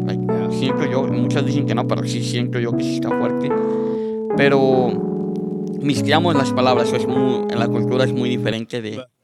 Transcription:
reed electric piano
Already playing: B2 F#3 A3 D4 F#4
0.29 A3 A4
0.69 B3 B4
1.09 B2 A3 D4
2.72 C#3 B3 E4
3.11 B3 B4
3.50 A3 A4
4.30 E3 G#3 A3 D4 G#4
4.72 F#3 F#4
5.96 A2 G#3 C#4
6.35 B3 B4
6.69 G#4
6.77 A3 A4
7.09 G4
7.16 G#3 G#4
7.57 B2 G#3 D4

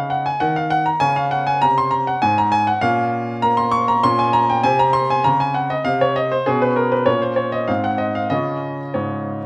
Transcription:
grand piano
Already playing: C#3 D#4 F5
0.10 F#5
0.26 G#5
0.40 D#3 F#5
0.56 F5
0.70 F#5
0.86 A#5
1.00 C#3 C#4 G#5
1.16 F5
1.31 F#5
1.47 G#5
1.62 C3 A#5
1.78 C6
1.91 A#5
2.07 F#5
2.22 G#2 G#5
2.38 A#5
2.52 G#5
2.67 F#5
2.81 A#2 C#4 F5
3.42 A#3 A#5
3.57 C6
3.72 C#6
3.88 A#5
4.03 A#2 C#4 C6
4.19 G#5
4.33 A#5
4.49 G5
4.64 C3 C4 G#5
4.79 A#5
4.93 C6
5.10 G#5
5.24 C#3 A#5
5.40 G#5
5.54 F#5
5.70 D#5
5.85 C3 F5
6.01 C#5
6.16 D#5
6.32 C5
6.46 B2 C#4 G#4
6.62 B4
6.76 A#4
6.92 B4
7.06 A#2 C#4 C#5
7.22 C5
7.36 C#5
7.52 D#5
7.68 G#2 C4 F5
7.84 F#5
7.98 D#5
8.15 F5
8.30 C#3 C#4 F4 D#5
8.94 G#2 C#5

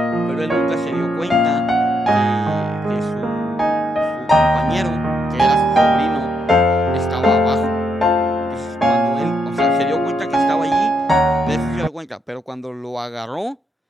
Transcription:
grand piano
Already playing: A#2 A#4 D#5
0.12 F3
0.50 C#4 F4 A#4 C#5
0.92 F3
1.30 A#2 F5
1.69 F#5
2.06 G#2 D#5 G#5
2.47 D#3
2.84 G#3
3.23 A#3
3.59 D#4 G#5
3.96 D#5
4.29 D#2 D#5 G5 A#5
4.68 A#2
5.04 D#3
5.40 G3 G#5
5.76 A#3 A#4 D#5 G5
6.49 F2 A4 C5 F5
6.87 C3
7.23 A3 A4 C5 F5
7.63 C4
8.01 F4 C5 F5 A5
8.81 A#2 C#5 F5 G#5
9.19 F3
9.58 C#4 G#4 C#5 F5
9.95 F4
10.33 C#4 G#5
10.72 G#5
11.09 D#2 C#5 F#5 A#5
11.47 A#2
11.83 D#3

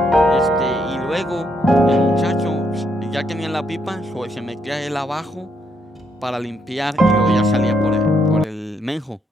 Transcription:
grand piano
Already playing: D#2 F3 G3 A#3 C#4 C5 C#5 F5 G5 G#5 A#5 C6 C#6 F6
0.12 A#4 D#5 G5 A#5
1.64 G#2 F3 G#3 A#3 C4 G#5
1.68 G#4 C#5 F5
6.98 G#2 C5 C6
7.28 D#4
7.53 C#4
7.80 D#4
8.05 D#3
8.33 D#4

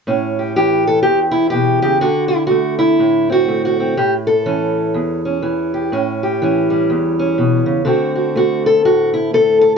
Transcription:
steel-string acoustic guitar
0.07 A2 C#4
0.39 G4
0.56 E3 G4
0.87 A4
1.03 E2 G4
1.31 E4
1.50 B2 G4
1.82 C#3 G4
2.01 D3 F#4
2.28 E4
2.47 F#4
2.51 A3
2.79 E4
2.99 A2
3.29 C4 F#4
3.48 A3
3.65 F#4
3.80 C4
3.97 A2 G4
4.27 A4
4.46 E3 C#4
4.94 E2
5.25 C#4
5.42 E3
5.74 G4
5.92 A2 C#4
6.23 G4
6.42 E3 C#4
6.70 G3
6.90 E2
7.19 C#4
7.38 B2
7.66 C#3
7.85 D3 A3 C4 F#4
8.15 F#4
8.36 A3 F#4
8.66 A4
8.85 A2 F#4
9.14 E4
9.33 A3 A4
9.61 A4

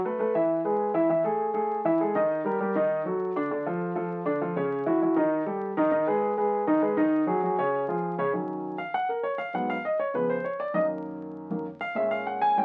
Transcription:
grand piano
0.05 A3 A4 B4
0.19 A3 A4 B4
0.35 E3 E4 E5
0.65 G#3 G#4 B4
0.94 E3 E4 E5
1.09 E3 E4 E5
1.24 A3 G#4 A4
1.54 A3 G#4 A4
1.85 E3 E4 E5
2.00 G#3 G#4 A4
2.15 D#3 D#4 D#5
2.45 G3 G4 A#4
2.60 G3 G4 A#4
2.75 D#3 D#4 D#5
3.05 F#3 F#4 A4
3.36 D3 D4 D5
3.51 D3 D4 D5
3.66 F3 F4 A4
3.95 F3 F4 A4
4.25 D3 D4 D5
4.41 F3 F4 A4
4.56 C#3 C#4 C#5
4.86 E3 E4 F#4
5.02 E3 E4 F#4
5.16 D#3 D#4 D#5
5.46 G3 G4 A4
5.77 D#3 D#4 D#5
5.91 D#3 D#4 D#5
6.07 G#3 G#4 B4
6.37 G#3 G#4 B4
6.67 D#3 D#4 D#5
6.82 G#3 G#4 B4
6.97 D#3 D#4 D#5
7.27 F#3 F#4 G#4
7.43 F#3 F#4 G#4
7.59 C#3 C#4 C#5
7.88 F3 F4 G#4
8.18 C#3 C#4 C#5
8.33 D#3 F#3 C#4
8.78 F5
8.94 F#5
9.09 A#4
9.23 C#5
9.38 F5
9.54 G#2 F#3 B3 F#5
9.70 F5
9.85 D#5
9.99 C#5
10.14 C#3 F3 B3 B4
10.30 C5
10.44 C#5
10.60 D5
10.74 F#2 D#3 A#3 D#5
11.50 F#2 D#3 A#3
11.81 F5
11.95 A#2 G#3 C#4 E5
12.11 F5
12.27 F#5
12.42 G#5
12.56 A2 G3 C#4 G5

